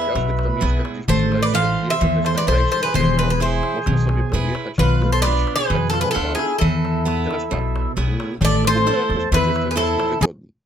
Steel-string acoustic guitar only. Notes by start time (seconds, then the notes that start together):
0.15 B2
0.61 B3 E4 G#4
1.08 A3
1.54 E3 A4 C5
2.01 E3
2.47 E4 A4 C5
2.94 E3
3.40 E4 G#4
3.87 B2
4.33 E4 G#4 B4
4.80 B2
5.25 B3 D4 F4
5.70 B2
6.14 B3 D4 F4
6.61 E3
7.05 B3 E4 B4
7.51 B2
7.97 B3 E4 G#4
8.42 A3
8.86 E4 A4 C5
9.32 E3
9.76 E4 A4 C5
10.21 E3